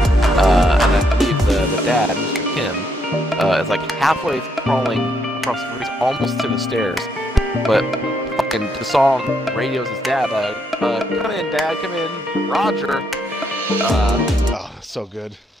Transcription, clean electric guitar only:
0, 0, Header, 1, 2, 480
1, 0, Start_track
1, 0, Tempo, 384615
1, 62, Time_signature, 4, 2, 24, 8
1, 18163, End_track
2, 0, Start_track
2, 0, Title_t, "Clean electric guitar"
2, 0, Program_c, 0, 27
2, 0, Note_on_c, 0, 70, 93
2, 176, Note_off_c, 0, 70, 0
2, 303, Note_on_c, 0, 70, 96
2, 608, Note_off_c, 0, 70, 0
2, 783, Note_on_c, 0, 70, 92
2, 939, Note_off_c, 0, 70, 0
2, 1023, Note_on_c, 0, 72, 96
2, 1179, Note_off_c, 0, 72, 0
2, 1261, Note_on_c, 0, 74, 96
2, 1419, Note_off_c, 0, 74, 0
2, 1501, Note_on_c, 0, 74, 94
2, 1807, Note_off_c, 0, 74, 0
2, 1981, Note_on_c, 0, 70, 90
2, 2208, Note_off_c, 0, 70, 0
2, 2349, Note_on_c, 0, 70, 82
2, 2575, Note_off_c, 0, 70, 0
2, 2702, Note_on_c, 0, 70, 82
2, 2929, Note_off_c, 0, 70, 0
2, 3070, Note_on_c, 0, 74, 86
2, 3295, Note_off_c, 0, 74, 0
2, 3422, Note_on_c, 0, 75, 82
2, 3649, Note_off_c, 0, 75, 0
2, 3790, Note_on_c, 0, 70, 81
2, 4016, Note_off_c, 0, 70, 0
2, 4140, Note_on_c, 0, 70, 86
2, 4447, Note_off_c, 0, 70, 0
2, 4621, Note_on_c, 0, 70, 81
2, 4778, Note_off_c, 0, 70, 0
2, 4861, Note_on_c, 0, 70, 85
2, 5019, Note_off_c, 0, 70, 0
2, 5101, Note_on_c, 0, 72, 80
2, 5259, Note_off_c, 0, 72, 0
2, 5341, Note_on_c, 0, 75, 84
2, 5647, Note_off_c, 0, 75, 0
2, 5821, Note_on_c, 0, 74, 93
2, 6048, Note_off_c, 0, 74, 0
2, 6190, Note_on_c, 0, 74, 83
2, 6416, Note_off_c, 0, 74, 0
2, 6541, Note_on_c, 0, 74, 82
2, 6769, Note_off_c, 0, 74, 0
2, 6911, Note_on_c, 0, 77, 80
2, 7136, Note_off_c, 0, 77, 0
2, 7262, Note_on_c, 0, 79, 80
2, 7489, Note_off_c, 0, 79, 0
2, 7630, Note_on_c, 0, 74, 80
2, 7855, Note_off_c, 0, 74, 0
2, 7982, Note_on_c, 0, 74, 85
2, 8288, Note_off_c, 0, 74, 0
2, 8462, Note_on_c, 0, 74, 79
2, 8619, Note_off_c, 0, 74, 0
2, 8702, Note_on_c, 0, 70, 84
2, 8859, Note_off_c, 0, 70, 0
2, 8941, Note_on_c, 0, 69, 82
2, 9098, Note_off_c, 0, 69, 0
2, 9182, Note_on_c, 0, 67, 84
2, 9488, Note_off_c, 0, 67, 0
2, 9662, Note_on_c, 0, 72, 96
2, 9889, Note_off_c, 0, 72, 0
2, 10031, Note_on_c, 0, 72, 80
2, 10256, Note_off_c, 0, 72, 0
2, 10381, Note_on_c, 0, 72, 80
2, 10609, Note_off_c, 0, 72, 0
2, 10751, Note_on_c, 0, 75, 84
2, 10976, Note_off_c, 0, 75, 0
2, 11101, Note_on_c, 0, 77, 79
2, 11329, Note_off_c, 0, 77, 0
2, 11470, Note_on_c, 0, 72, 83
2, 11695, Note_off_c, 0, 72, 0
2, 11822, Note_on_c, 0, 72, 86
2, 12128, Note_off_c, 0, 72, 0
2, 12301, Note_on_c, 0, 72, 78
2, 12459, Note_off_c, 0, 72, 0
2, 12541, Note_on_c, 0, 72, 84
2, 12699, Note_off_c, 0, 72, 0
2, 12782, Note_on_c, 0, 74, 84
2, 12939, Note_off_c, 0, 74, 0
2, 13021, Note_on_c, 0, 77, 85
2, 13327, Note_off_c, 0, 77, 0
2, 13502, Note_on_c, 0, 70, 91
2, 13729, Note_off_c, 0, 70, 0
2, 13872, Note_on_c, 0, 70, 85
2, 14096, Note_off_c, 0, 70, 0
2, 14223, Note_on_c, 0, 70, 85
2, 14449, Note_off_c, 0, 70, 0
2, 14592, Note_on_c, 0, 74, 88
2, 14816, Note_off_c, 0, 74, 0
2, 14942, Note_on_c, 0, 74, 87
2, 15169, Note_off_c, 0, 74, 0
2, 15310, Note_on_c, 0, 70, 83
2, 15535, Note_off_c, 0, 70, 0
2, 15662, Note_on_c, 0, 70, 85
2, 15968, Note_off_c, 0, 70, 0
2, 16143, Note_on_c, 0, 70, 81
2, 16299, Note_off_c, 0, 70, 0
2, 16382, Note_on_c, 0, 72, 87
2, 16539, Note_off_c, 0, 72, 0
2, 16622, Note_on_c, 0, 74, 80
2, 16779, Note_off_c, 0, 74, 0
2, 16861, Note_on_c, 0, 74, 85
2, 17168, Note_off_c, 0, 74, 0
2, 17342, Note_on_c, 0, 70, 91
2, 17569, Note_off_c, 0, 70, 0
2, 17711, Note_on_c, 0, 70, 83
2, 17936, Note_off_c, 0, 70, 0
2, 18062, Note_on_c, 0, 70, 87
2, 18163, Note_off_c, 0, 70, 0
2, 18163, End_track
0, 0, End_of_file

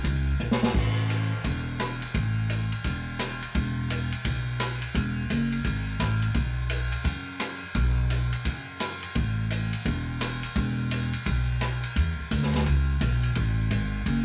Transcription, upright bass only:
0, 0, Header, 1, 3, 480
1, 0, Start_track
1, 0, Key_signature, 4, "major"
1, 0, Tempo, 350467
1, 1023, Time_signature, 4, 2, 24, 8
1, 19513, End_track
2, 0, Start_track
2, 0, Title_t, "Upright bass"
2, 0, Program_c, 0, 32
2, 56, Note_on_c, 0, 37, 78
2, 467, Note_off_c, 0, 37, 0
2, 545, Note_on_c, 0, 35, 79
2, 952, Note_off_c, 0, 35, 0
2, 1017, Note_on_c, 0, 33, 87
2, 1787, Note_off_c, 0, 33, 0
2, 1978, Note_on_c, 0, 28, 78
2, 2747, Note_off_c, 0, 28, 0
2, 2938, Note_on_c, 0, 33, 83
2, 3706, Note_off_c, 0, 33, 0
2, 3898, Note_on_c, 0, 28, 74
2, 4666, Note_off_c, 0, 28, 0
2, 4860, Note_on_c, 0, 28, 82
2, 5627, Note_off_c, 0, 28, 0
2, 5818, Note_on_c, 0, 35, 74
2, 6586, Note_off_c, 0, 35, 0
2, 6774, Note_on_c, 0, 28, 90
2, 7160, Note_off_c, 0, 28, 0
2, 7261, Note_on_c, 0, 30, 88
2, 7668, Note_off_c, 0, 30, 0
2, 7733, Note_on_c, 0, 32, 80
2, 8144, Note_off_c, 0, 32, 0
2, 8210, Note_on_c, 0, 33, 80
2, 8622, Note_off_c, 0, 33, 0
2, 8694, Note_on_c, 0, 35, 85
2, 9465, Note_off_c, 0, 35, 0
2, 9648, Note_on_c, 0, 42, 78
2, 10421, Note_off_c, 0, 42, 0
2, 10613, Note_on_c, 0, 35, 88
2, 11385, Note_off_c, 0, 35, 0
2, 11572, Note_on_c, 0, 42, 77
2, 12345, Note_off_c, 0, 42, 0
2, 12541, Note_on_c, 0, 33, 92
2, 13310, Note_off_c, 0, 33, 0
2, 13496, Note_on_c, 0, 28, 83
2, 14268, Note_off_c, 0, 28, 0
2, 14460, Note_on_c, 0, 28, 92
2, 15230, Note_off_c, 0, 28, 0
2, 15425, Note_on_c, 0, 35, 81
2, 16193, Note_off_c, 0, 35, 0
2, 16381, Note_on_c, 0, 40, 81
2, 16668, Note_off_c, 0, 40, 0
2, 16861, Note_on_c, 0, 38, 91
2, 17329, Note_off_c, 0, 38, 0
2, 17342, Note_on_c, 0, 37, 77
2, 17809, Note_off_c, 0, 37, 0
2, 17816, Note_on_c, 0, 35, 86
2, 18286, Note_off_c, 0, 35, 0
2, 18299, Note_on_c, 0, 33, 88
2, 18768, Note_off_c, 0, 33, 0
2, 18774, Note_on_c, 0, 32, 89
2, 19245, Note_off_c, 0, 32, 0
2, 19257, Note_on_c, 0, 30, 83
2, 19513, Note_off_c, 0, 30, 0
2, 19513, End_track
3, 0, Start_track
3, 0, Title_t, "Muted upright bass strokes"
3, 16697, Note_on_c, 9, 29, 37
3, 16833, Note_off_c, 9, 29, 0
3, 19513, End_track
0, 0, End_of_file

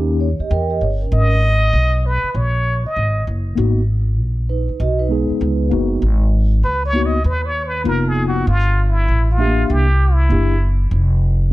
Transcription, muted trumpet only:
0, 0, Header, 1, 2, 480
1, 0, Start_track
1, 0, Tempo, 612245
1, 880, Time_signature, 4, 2, 24, 8
1, 9036, End_track
2, 0, Start_track
2, 0, Title_t, "Muted trumpet"
2, 0, Program_c, 0, 59
2, 891, Note_on_c, 0, 75, 117
2, 1612, Note_on_c, 0, 71, 94
2, 1624, Note_off_c, 0, 75, 0
2, 1848, Note_on_c, 0, 73, 89
2, 1860, Note_off_c, 0, 71, 0
2, 2235, Note_off_c, 0, 73, 0
2, 2244, Note_on_c, 0, 75, 85
2, 2544, Note_off_c, 0, 75, 0
2, 5211, Note_on_c, 0, 71, 98
2, 5354, Note_off_c, 0, 71, 0
2, 5371, Note_on_c, 0, 73, 103
2, 5535, Note_on_c, 0, 75, 94
2, 5547, Note_off_c, 0, 73, 0
2, 5686, Note_off_c, 0, 75, 0
2, 5690, Note_on_c, 0, 71, 92
2, 5844, Note_on_c, 0, 73, 91
2, 5856, Note_off_c, 0, 71, 0
2, 6011, Note_on_c, 0, 71, 89
2, 6023, Note_off_c, 0, 73, 0
2, 6165, Note_off_c, 0, 71, 0
2, 6169, Note_on_c, 0, 70, 92
2, 6333, Note_on_c, 0, 68, 88
2, 6345, Note_off_c, 0, 70, 0
2, 6486, Note_off_c, 0, 68, 0
2, 6492, Note_on_c, 0, 66, 93
2, 6635, Note_off_c, 0, 66, 0
2, 6653, Note_on_c, 0, 65, 97
2, 6971, Note_on_c, 0, 64, 84
2, 6983, Note_off_c, 0, 65, 0
2, 7285, Note_off_c, 0, 64, 0
2, 7299, Note_on_c, 0, 65, 86
2, 7616, Note_on_c, 0, 67, 91
2, 7628, Note_off_c, 0, 65, 0
2, 7940, Note_on_c, 0, 64, 78
2, 7951, Note_off_c, 0, 67, 0
2, 8409, Note_off_c, 0, 64, 0
2, 9036, End_track
0, 0, End_of_file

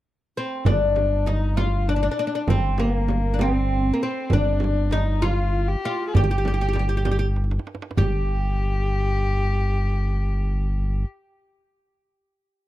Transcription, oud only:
0, 0, Header, 1, 2, 480
1, 0, Start_track
1, 0, Tempo, 610376
1, 514, Time_signature, 6, 3, 24, 8
1, 9964, End_track
2, 0, Start_track
2, 0, Title_t, "Oud"
2, 0, Program_c, 0, 24
2, 294, Note_on_c, 0, 60, 66
2, 518, Note_off_c, 0, 60, 0
2, 521, Note_on_c, 0, 62, 73
2, 997, Note_off_c, 0, 62, 0
2, 1000, Note_on_c, 0, 63, 63
2, 1233, Note_off_c, 0, 63, 0
2, 1236, Note_on_c, 0, 65, 78
2, 1457, Note_off_c, 0, 65, 0
2, 1485, Note_on_c, 0, 62, 73
2, 1534, Note_off_c, 0, 62, 0
2, 1543, Note_on_c, 0, 62, 53
2, 1585, Note_off_c, 0, 62, 0
2, 1594, Note_on_c, 0, 62, 58
2, 1647, Note_off_c, 0, 62, 0
2, 1663, Note_on_c, 0, 62, 56
2, 1711, Note_off_c, 0, 62, 0
2, 1724, Note_on_c, 0, 62, 67
2, 1771, Note_off_c, 0, 62, 0
2, 1786, Note_on_c, 0, 62, 51
2, 1832, Note_off_c, 0, 62, 0
2, 1849, Note_on_c, 0, 62, 59
2, 1894, Note_off_c, 0, 62, 0
2, 1967, Note_on_c, 0, 60, 72
2, 2199, Note_on_c, 0, 58, 69
2, 2205, Note_off_c, 0, 60, 0
2, 2624, Note_on_c, 0, 62, 50
2, 2630, Note_off_c, 0, 58, 0
2, 2674, Note_off_c, 0, 62, 0
2, 2682, Note_on_c, 0, 60, 75
2, 3092, Note_off_c, 0, 60, 0
2, 3095, Note_on_c, 0, 58, 57
2, 3149, Note_off_c, 0, 58, 0
2, 3168, Note_on_c, 0, 60, 67
2, 3403, Note_off_c, 0, 60, 0
2, 3407, Note_on_c, 0, 62, 80
2, 3845, Note_off_c, 0, 62, 0
2, 3873, Note_on_c, 0, 63, 76
2, 4103, Note_off_c, 0, 63, 0
2, 4106, Note_on_c, 0, 65, 88
2, 4555, Note_off_c, 0, 65, 0
2, 4602, Note_on_c, 0, 65, 77
2, 4842, Note_off_c, 0, 65, 0
2, 4849, Note_on_c, 0, 67, 80
2, 4894, Note_off_c, 0, 67, 0
2, 4905, Note_on_c, 0, 67, 56
2, 4952, Note_off_c, 0, 67, 0
2, 4962, Note_on_c, 0, 67, 60
2, 5008, Note_off_c, 0, 67, 0
2, 5018, Note_on_c, 0, 67, 51
2, 5067, Note_off_c, 0, 67, 0
2, 5093, Note_on_c, 0, 67, 53
2, 5132, Note_off_c, 0, 67, 0
2, 5141, Note_on_c, 0, 67, 48
2, 5189, Note_off_c, 0, 67, 0
2, 5200, Note_on_c, 0, 67, 55
2, 5248, Note_off_c, 0, 67, 0
2, 5257, Note_on_c, 0, 67, 47
2, 5286, Note_off_c, 0, 67, 0
2, 5295, Note_on_c, 0, 67, 55
2, 5333, Note_off_c, 0, 67, 0
2, 5342, Note_on_c, 0, 67, 45
2, 5407, Note_off_c, 0, 67, 0
2, 5417, Note_on_c, 0, 67, 58
2, 5473, Note_off_c, 0, 67, 0
2, 5482, Note_on_c, 0, 67, 51
2, 5535, Note_off_c, 0, 67, 0
2, 5544, Note_on_c, 0, 67, 56
2, 5586, Note_off_c, 0, 67, 0
2, 5595, Note_on_c, 0, 67, 56
2, 5645, Note_off_c, 0, 67, 0
2, 5654, Note_on_c, 0, 67, 61
2, 5712, Note_off_c, 0, 67, 0
2, 6275, Note_on_c, 0, 67, 72
2, 8688, Note_off_c, 0, 67, 0
2, 9964, End_track
0, 0, End_of_file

